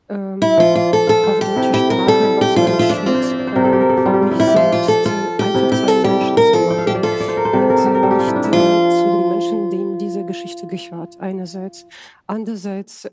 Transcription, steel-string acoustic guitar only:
0.42 0.58 E4 medium
0.60 0.74 F4 medium
0.75 0.92 F4 medium
0.93 1.08 A4 medium
1.09 1.41 A4 medium
1.41 1.72 G4 medium
1.74 1.89 G4 medium
1.90 2.07 A#4 medium
2.08 2.41 A4 medium
2.41 2.56 G4 medium
2.56 2.66 F4 medium
2.67 2.78 F4 medium
2.79 2.90 F4 medium
2.89 3.06 D4 medium
3.06 4.43 C4 medium
4.40 4.56 E4 medium
4.56 4.71 F4 medium
4.72 4.88 F4 medium
4.88 5.04 A4 medium
5.06 5.39 A4 medium
5.39 5.70 G4 medium
5.72 5.88 G4 medium
5.88 6.04 A4 medium
6.04 6.37 G4 medium
6.37 6.53 A#4 medium
6.53 6.87 A4 medium
6.87 6.92 G4 medium
7.03 8.36 A4 medium
8.53 11.88 F4 medium

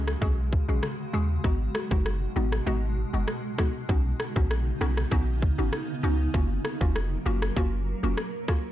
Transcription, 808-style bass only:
0.00 0.16 C#2 loud
0.22 0.59 B1 medium
0.69 0.80 A#1 medium
1.14 1.38 D#2 loud
1.44 1.69 G#1 medium
1.91 2.27 F#1 medium
2.36 2.61 G#1 loud
2.67 3.04 G#1 loud
3.14 3.25 F#1 medium
3.89 4.14 B1 loud
4.36 4.72 A#1 medium
4.81 5.06 B1 loud
5.12 5.49 A#1 medium
5.59 5.70 G#1 medium
6.03 6.28 C#2 loud
6.34 6.59 F#1 loud
6.81 7.17 F1 medium
7.26 7.51 F#1 loud
7.57 7.94 F#1 medium
8.03 8.15 F1 loud

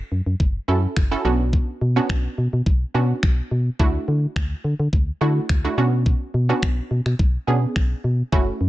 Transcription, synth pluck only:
0.00 0.20 C#4 loud
0.00 0.20 E4 medium
0.00 0.21 F#4 medium
0.00 0.21 A4 loud
0.68 1.04 C#4 medium
0.68 1.04 E4 medium
0.68 1.04 F#4 medium
0.68 1.04 A4 medium
1.11 1.22 C#4 medium
1.11 1.22 E4 medium
1.11 1.23 F#4 medium
1.11 1.23 A4 loud
1.25 1.83 B3 medium
1.25 1.83 C#4 medium
1.25 1.83 D4 medium
1.25 1.83 F#4 loud
1.96 2.78 B3 medium
1.96 2.78 C#4 medium
1.96 2.78 D4 medium
1.96 2.78 F#4 loud
2.94 3.65 B3 medium
2.94 3.65 C#4 medium
2.94 3.65 D4 medium
2.94 3.65 F#4 medium
3.79 4.73 A3 loud
3.79 4.73 D4 medium
3.79 4.73 E4 medium
3.79 4.73 F#4 loud
5.21 5.56 A3 medium
5.21 5.56 D4 medium
5.21 5.57 E4 medium
5.21 5.57 F#4 medium
5.64 5.75 A3 loud
5.64 5.75 D4 medium
5.64 5.75 E4 medium
5.64 5.76 F#4 loud
5.78 6.36 B3 medium
5.78 6.36 C#4 medium
5.78 6.36 D4 medium
5.78 6.36 F#4 loud
6.49 7.31 B3 medium
6.49 7.31 C#4 medium
6.49 7.31 D4 medium
6.49 7.31 F#4 loud
7.47 8.18 B3 medium
7.47 8.18 C#4 medium
7.47 8.18 D4 medium
7.47 8.18 G#4 medium
8.32 8.69 A3 loud
8.32 8.69 C#4 medium
8.32 8.69 E4 medium
8.32 8.69 F#4 loud

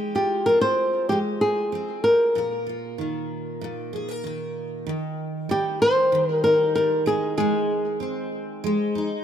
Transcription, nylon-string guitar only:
0.16 0.47 G4 medium
0.46 0.61 A#4 loud
0.61 1.09 C5 loud
1.09 1.18 G4 medium
1.41 2.03 G#4 medium
2.04 4.20 A#4 medium
5.51 5.81 G4 medium
5.82 6.31 C5 loud
6.31 6.43 A#4 loud
6.44 6.74 A#4 medium
6.75 7.07 A#4 medium
7.07 7.37 G#4 medium
7.38 7.97 G#4 medium

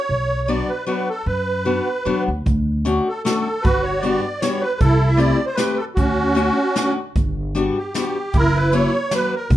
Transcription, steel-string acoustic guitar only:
0.48 0.70 F#3 medium
0.48 0.70 B3 medium
0.48 0.70 D4 medium
0.48 0.70 F#4 medium
0.86 1.08 F#3 medium
0.86 1.08 B3 soft
0.86 1.09 D4 medium
0.86 1.09 F#4 medium
1.65 1.87 F#3 medium
1.65 1.87 B3 soft
1.65 1.87 D4 soft
1.65 1.87 F#4 medium
2.05 2.28 F#3 medium
2.05 2.28 B3 soft
2.05 2.28 D4 medium
2.05 2.28 F#4 medium
2.85 3.07 A3 medium
2.85 3.07 C#4 medium
2.85 3.07 D4 soft
2.85 3.07 F#4 medium
3.25 3.46 A3 medium
3.25 3.47 C#4 medium
3.25 3.46 D4 soft
3.25 3.47 F#4 medium
4.03 4.24 G3 medium
4.03 4.25 B3 medium
4.03 4.25 D4 medium
4.03 4.25 F#4 medium
4.42 4.63 G3 medium
4.42 4.63 B3 medium
4.42 4.63 D4 medium
4.42 4.63 F#4 medium
5.17 5.39 A3 medium
5.17 5.39 C4 medium
5.17 5.40 E4 medium
5.17 5.39 G4 medium
5.57 5.79 A3 medium
5.57 5.79 C4 medium
5.57 5.79 E4 medium
5.57 5.79 G4 medium
6.35 6.57 A3 medium
6.35 6.57 C#4 medium
6.35 6.57 D4 soft
6.35 6.57 F#4 medium
6.76 6.97 A3 medium
6.76 6.97 C#4 medium
6.76 6.98 D4 medium
6.76 6.98 F#4 medium
7.55 7.77 G3 medium
7.55 7.77 B3 medium
7.55 7.77 D4 medium
7.55 7.77 F#4 medium
7.94 8.16 G3 medium
7.94 8.16 B3 soft
7.94 8.17 D4 medium
7.94 8.17 F#4 medium
8.72 8.94 F#3 medium
8.72 8.94 A#3 medium
8.72 8.94 C#4 medium
8.72 8.94 E4 medium
9.12 9.33 F#3 medium
9.12 9.33 A#3 medium
9.12 9.33 C#4 medium
9.12 9.33 E4 medium

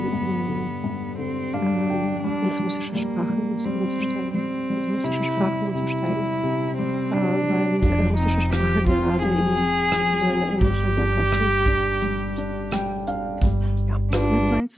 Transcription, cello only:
0.00 1.19 B3 medium
1.19 1.54 C4 medium
1.53 2.23 D4 medium
2.24 2.90 D4 medium
2.93 3.66 A#3 medium
3.65 4.34 C4 medium
4.35 5.06 C4 medium
5.04 5.73 E4 medium
5.74 6.74 E4 medium
6.78 7.15 C4 medium
7.14 7.82 D4 medium
7.82 8.15 D4 medium
8.17 8.50 D#4 medium
8.54 8.86 G4 medium
8.89 9.20 F4 medium
9.23 10.58 G#4 medium
10.63 12.68 G4 medium
14.13 14.60 D4 medium

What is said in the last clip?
mm, ähm, ins russische Sprache um, umzusteigen, in die russische Sprache umzusteigen, äh, weil russische Sprache gerade in so eine ähnliche Sackgasse ist. Ja. Was meinst